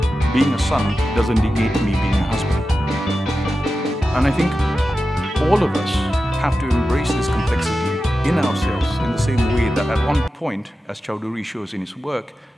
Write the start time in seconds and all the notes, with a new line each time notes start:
Already playing: D3 B3 D4
0.03 G2 B4, kick, closed hi-hat
0.12 D2
0.21 G3 B3 D4 F#4 G4, kick, closed hi-hat
0.40 G2 D3 D5, snare, closed hi-hat
0.59 F#1 G3 B3 D4 G4 B4, kick, closed hi-hat
0.78 G1 B3 D5, closed hi-hat
0.89 D4
0.98 D2 G3 B3 D4 G4 A4, kick, snare, closed hi-hat
1.17 B3, kick, snare, closed hi-hat
1.36 G1 G2 F#4, kick, closed hi-hat
1.56 G3 B3 E4 G4, closed hi-hat
1.74 B1 E3 G4, snare, closed hi-hat
1.93 G3 B3 E4 G4 B4, kick, closed hi-hat
2.12 D4 D5, kick, snare, closed hi-hat
2.21 G1
2.30 G2 G3 B3 E4 G4 A4, snare, closed hi-hat
2.40 G1
2.51 A1 G3, kick, closed hi-hat
2.69 G1 G2 B4, kick, closed hi-hat
2.79 D2
2.88 G3 B3 D4 G4, snare
3.07 G2 D3 D5, snare
3.26 E1 G3 B3 D4 G4 B4, snare
3.45 G1 D4 D5, snare
3.63 D2 G3 B3 D4 G4 A4, snare
3.85 B3, snare
4.01 G1 G2 D4 E4 F#4, kick, crash
4.21 B3, kick, closed hi-hat
4.32 D2
4.39 G4, snare, closed hi-hat
4.59 D2 D3 E4 B4, kick, snare, closed hi-hat
4.75 D4 B4 D5, kick, closed hi-hat
4.88 G1
4.94 D2 A4, closed hi-hat
5.14 G2 D4, closed hi-hat
5.23 E4
5.34 C2 C3 E4 G4 B4, kick, closed hi-hat
5.55 B3, closed hi-hat
5.65 G2
5.72 F#4 D5, snare, closed hi-hat
5.92 G2 E3 E4 C5, kick, closed hi-hat
6.10 B3 E4 E5, kick, closed hi-hat
6.24 C2
6.31 G2 C5, closed hi-hat
6.51 B1 B3, kick, closed hi-hat
6.70 E2 D4 E4 F#4, kick, closed hi-hat
6.90 G3, kick, snare, closed hi-hat
6.99 B1
7.07 G4, snare, closed hi-hat
7.28 B1 E3 B3 B4, kick, snare, closed hi-hat
7.39 D4
7.47 B3 B4 D5, kick, closed hi-hat
7.56 E2 D4
7.66 B2 A4, closed hi-hat
7.85 G2 G4, closed hi-hat
8.03 C2 C3 E4 G4 B4, kick, closed hi-hat
8.24 B3, closed hi-hat
8.33 G2
8.43 F#4 D5, snare, closed hi-hat
8.61 G2 E3 E4 C5, kick, closed hi-hat
8.78 B3 E4 E5, kick, snare
8.90 C2
9.00 G2 B4, mid tom
9.18 C2 B3, floor tom
9.36 G1 G2 B3 E4 F#4, kick, closed hi-hat, splash
9.50 D4
9.57 B3, kick, closed hi-hat
9.66 D2
9.75 G4, snare, closed hi-hat
9.95 D2 D3 E4 B4, kick, closed hi-hat
10.12 B4 D5, kick, closed hi-hat
10.17 D4
10.24 G1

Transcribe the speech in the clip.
Being a son doesn't negate me being a husband. And I think all of us have to embrace this complexity in ourselves in the same way that at one point, as Chaudhuri shows in his work,